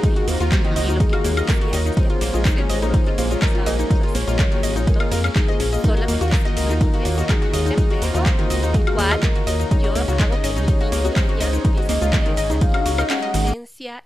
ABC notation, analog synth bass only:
X:1
M:4/4
L:1/16
Q:1/4=124
K:Ebdor
V:1 name="Analog synth bass" clef=bass
z2 E,, E,, z2 D,, E,, z2 E,, z3 E,, z | z2 B,,, B,,, z2 A,,, B,,, z2 B,,, z3 B,,, z | z2 B,,, B,,, z2 A,,, B,,, z2 F,, z3 B,,, z | z2 E,, E,, z2 D,, E,, z2 E,, z3 E,, z |
z2 E,, E,, z2 D,, E,, z2 E,, z3 E,, z | z2 D,, D,, z2 A,,, D,, z2 D,, z3 D,, z | z2 D,, D,, z2 A,,, D,, z2 D,, z3 A,,, z |]